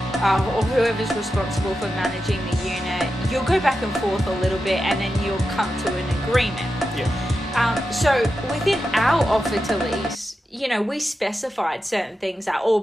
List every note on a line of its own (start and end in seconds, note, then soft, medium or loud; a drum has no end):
0.00 0.12 B2 medium
0.00 0.12 F#3 medium
0.00 0.13 B3 medium
0.00 0.15 D4 medium
0.13 0.51 B1 medium
0.13 0.60 B2 loud
0.13 0.38 F#3 loud
0.13 0.37 B3 loud
0.13 0.36 D4 loud
0.13 snare loud
0.13 ride loud
0.36 0.61 F#3 medium
0.36 0.60 B3 medium
0.36 0.62 D4 medium
0.36 kick medium
0.36 ride medium
0.50 snare soft
0.60 0.80 A1 loud
0.60 1.08 A2 loud
0.60 1.08 D3 loud
0.60 0.86 E3 loud
0.60 0.84 A3 loud
0.60 0.84 D4 loud
0.60 kick loud
0.60 ride loud
0.84 1.05 A1 medium
0.84 1.09 E3 medium
0.84 1.10 A3 medium
0.84 1.11 D4 medium
0.84 ride medium
1.09 1.28 G1 loud
1.09 1.33 D3 medium
1.09 1.34 E3 medium
1.09 1.32 A3 medium
1.09 1.32 D4 medium
1.09 snare loud
1.09 ride loud
1.33 1.52 A1 medium
1.33 1.82 A2 medium
1.33 1.55 D3 medium
1.33 1.57 E3 medium
1.33 1.58 A3 medium
1.33 1.58 D4 medium
1.33 kick medium
1.33 ride medium
1.57 1.76 D2 medium
1.57 2.03 D3 medium
1.57 1.83 E3 medium
1.57 1.82 A3 medium
1.57 1.81 D4 medium
1.57 kick medium
1.57 ride loud
1.81 2.00 A1 medium
1.81 2.05 E3 medium
1.81 2.05 A3 medium
1.81 2.05 D4 medium
1.81 ride medium
2.03 2.42 A1 medium
2.03 2.50 A2 medium
2.03 2.50 D3 medium
2.03 2.30 E3 loud
2.03 2.29 A3 loud
2.03 2.28 D4 medium
2.03 snare loud
2.03 ride loud
2.28 2.51 E3 medium
2.28 2.53 A3 medium
2.28 2.53 D4 medium
2.28 kick medium
2.28 ride medium
2.51 2.71 D2 loud
2.51 3.00 D3 medium
2.51 2.79 F#3 loud
2.51 2.77 A3 loud
2.51 2.76 D4 loud
2.51 kick loud
2.51 crash loud
2.76 2.95 D2 medium
2.76 3.00 F#3 medium
2.76 3.01 A3 medium
2.76 3.02 D4 medium
2.76 ride medium
2.89 snare soft
3.00 3.19 B1 loud
3.00 3.24 D3 medium
3.00 3.23 F#3 medium
3.00 3.22 A3 medium
3.00 3.22 D4 medium
3.00 snare loud
3.00 ride loud
3.22 3.43 D2 medium
3.22 3.46 D3 medium
3.22 3.47 F#3 medium
3.22 3.48 A3 medium
3.22 3.49 D4 medium
3.22 kick medium
3.22 ride medium
3.47 3.66 F#2 medium
3.47 3.93 D3 medium
3.47 3.74 F#3 medium
3.47 3.73 A3 medium
3.47 3.71 D4 medium
3.47 kick medium
3.47 ride medium
3.72 3.91 D2 medium
3.72 3.96 F#3 medium
3.72 3.96 A3 medium
3.72 3.97 D4 medium
3.72 ride medium
3.95 4.33 D2 medium
3.95 4.41 D3 medium
3.95 4.22 F#3 medium
3.95 4.21 A3 loud
3.95 4.19 D4 loud
3.95 snare loud
3.95 ride loud
4.19 4.43 F#3 medium
4.19 4.44 A3 medium
4.19 4.45 D4 medium
4.19 kick medium
4.19 ride medium
4.31 snare soft
4.43 4.62 D2 medium
4.43 4.89 D3 medium
4.43 4.69 F#3 loud
4.43 4.67 A3 loud
4.43 4.65 D4 loud
4.43 kick loud
4.43 ride medium
4.66 4.87 D2 medium
4.66 4.91 F#3 medium
4.66 4.92 A3 medium
4.66 4.92 D4 medium
4.66 ride medium
4.80 snare soft
4.90 5.10 B1 medium
4.90 5.15 D3 medium
4.90 5.15 F#3 medium
4.90 5.14 A3 medium
4.90 5.13 D4 medium
4.90 snare loud
4.90 ride loud
5.14 5.34 D2 medium
5.14 5.36 D3 medium
5.14 5.37 F#3 medium
5.14 5.39 A3 medium
5.14 5.39 D4 medium
5.14 kick medium
5.14 ride medium
5.37 5.57 F#2 medium
5.37 5.84 D3 medium
5.37 5.63 F#3 medium
5.37 5.63 A3 medium
5.37 5.62 D4 medium
5.37 kick medium
5.37 ride loud
5.63 5.82 D2 loud
5.63 5.85 F#3 medium
5.63 5.87 A3 medium
5.63 5.87 D4 medium
5.63 ride medium
5.85 6.25 C#2 medium
5.85 6.31 D3 medium
5.85 6.11 F#3 loud
5.85 6.10 A3 loud
5.85 6.09 D4 loud
5.85 snare loud
5.85 ride loud
6.09 6.32 F#3 medium
6.09 6.33 A3 medium
6.09 6.34 D4 medium
6.09 kick medium
6.09 ride medium
6.23 snare soft
6.32 6.53 B1 loud
6.32 6.79 B2 loud
6.32 6.59 F#3 loud
6.32 6.58 B3 loud
6.32 6.57 D4 loud
6.32 kick loud
6.32 ride loud
6.57 6.78 B1 loud
6.57 6.80 F#3 medium
6.57 6.81 B3 medium
6.57 6.82 D4 medium
6.57 ride medium
6.80 7.06 B2 medium
6.80 7.05 F#3 medium
6.80 7.04 B3 medium
6.80 7.05 D4 medium
6.80 snare loud
6.80 ride loud
6.84 7.02 A1 loud
7.05 7.24 B1 loud
7.05 7.28 B2 medium
7.05 7.29 F#3 medium
7.05 7.29 B3 medium
7.05 7.31 D4 loud
7.05 kick medium
7.05 ride medium
7.29 7.48 D2 medium
7.29 7.75 B2 medium
7.29 7.54 F#3 medium
7.29 7.53 B3 medium
7.29 7.52 D4 medium
7.29 kick medium
7.29 ride loud
7.52 7.73 B1 medium
7.52 7.75 F#3 medium
7.52 7.76 B3 medium
7.52 7.78 D4 medium
7.52 ride medium
7.76 8.15 G#1 medium
7.76 8.23 B2 loud
7.76 8.00 F#3 medium
7.76 7.99 B3 loud
7.76 7.99 D4 loud
7.76 snare loud
7.76 ride loud
7.99 8.24 F#3 medium
7.99 8.23 B3 medium
7.99 8.26 D4 medium
7.99 kick medium
7.99 ride medium
8.24 8.44 A1 medium
8.24 8.72 A2 loud
8.24 8.72 D3 loud
8.24 8.51 E3 loud
8.24 8.50 A3 loud
8.24 8.49 D4 loud
8.24 kick loud
8.24 snare medium
8.24 ride loud
8.38 snare soft
8.49 8.68 A1 medium
8.49 8.73 E3 medium
8.49 8.74 A3 medium
8.49 8.74 D4 medium
8.49 snare medium
8.49 ride medium
8.61 snare medium
8.73 8.92 G1 medium
8.73 8.97 D3 medium
8.73 8.96 E3 medium
8.73 8.96 A3 medium
8.73 8.94 D4 medium
8.73 snare medium
8.73 ride loud
8.84 snare medium
8.96 9.16 A1 medium
8.96 9.20 A2 medium
8.96 9.19 D3 medium
8.96 9.20 E3 medium
8.96 9.19 A3 medium
8.96 9.19 D4 loud
8.96 snare medium
8.96 ride medium
9.09 snare medium
9.21 9.39 D2 medium
9.21 9.66 D3 medium
9.21 9.47 F#3 medium
9.21 9.45 A3 loud
9.21 9.44 D4 medium
9.21 kick medium
9.21 snare medium
9.21 ride loud
9.33 snare medium
9.45 9.63 D2 medium
9.45 9.67 F#3 medium
9.45 9.68 A3 medium
9.45 9.68 D4 medium
9.45 snare loud
9.45 ride medium
9.57 snare medium
9.67 10.05 D2 medium
9.67 10.14 D3 medium
9.67 9.92 F#3 loud
9.67 9.91 A3 loud
9.67 9.90 D4 loud
9.67 snare loud
9.67 ride loud
9.80 snare loud
9.91 10.15 F#3 medium
9.91 10.14 A3 medium
9.91 10.14 D4 medium
9.91 snare medium
9.91 ride medium
10.05 snare medium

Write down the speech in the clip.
uh, or whoever's responsible for managing the unit. You'll go back and forth a little bit and then you'll come to an agreement. Yeah. Um, so within our offer to lease, you know, we specified certain things that all